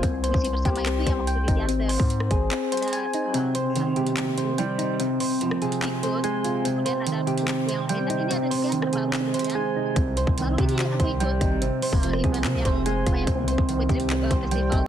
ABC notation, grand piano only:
X:1
M:4/4
L:1/8
Q:1/4=145
K:Cm
V:1 name="Grand piano" clef=bass
z8 | z8 | C, C, E, C,2 C, G, C, | C, C, F, C,2 C, A, C, |
C, C, E, C,2 C, G, C, | C, C, E, C,2 C, A, C, | C, C, E, C,2 C, G, C, | C, C, F, C,2 C, A, C, |
C, C, E, C,2 C, G, C, |]